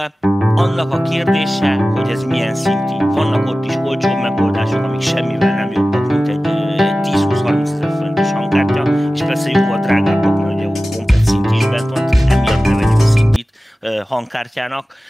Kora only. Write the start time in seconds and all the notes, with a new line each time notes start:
0.23 G2
0.41 A2
0.59 C3
0.93 E3
1.27 G3
1.62 G2
1.79 A2
1.96 C3
2.31 E3
2.65 G3
3.00 G2
3.17 A2
3.34 C3
3.69 E3
4.03 G3
4.38 G2
4.55 A2
4.72 C3
5.07 E3
5.41 G3
5.76 G2
5.93 B2
6.10 D3
6.44 E3
6.79 G3
7.13 G2
7.30 B2
7.48 D3
7.83 E3
8.17 G3
8.52 G2
8.69 B2
8.86 D3
9.20 E3
9.55 G3
9.89 G2
10.06 E3
10.23 G2
11.27 G2
11.44 A2
11.61 C3
11.96 E3
12.30 G3
12.65 G2
12.82 A2
13.00 C3